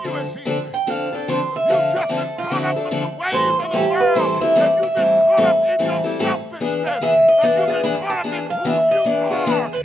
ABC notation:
X:1
M:4/4
L:1/8
Q:"Swing" 1/4=147
K:Am
V:1 name="Steel-string acoustic guitar"
z3 g f A c e | f d A F E z3 | c E G B c e d e- | e4 z4 |
z f e ^d (3=d f ^g b a | ^g f e ^d =d F ^G B |]
V:2 name="Steel-string acoustic guitar"
[D,F,CDA] z [D,F,CDA] z [D,F,CDA] [CDA] [D,F,CDA] z | [D,F,CDA] z [D,F,CDA] z [D,F,CDA] [CDA] [D,F,CDA] z | [A,,E,G,CEA] z [A,,E,G,CEA] z [A,,E,G,CEA] [G,CEA] [A,,E,G,CEA] z | [A,,E,G,CEA] z [A,,E,G,CEA] z [A,,E,G,CEA] [G,CEA] [A,,E,G,CEA] z |
[E,B,D^G] z [E,B,DG] z [E,B,DG] [B,DG] [E,B,DG] z | [E,B,D^G] z [E,B,DG] z [E,B,DG] [B,DG] [E,B,DG] z |]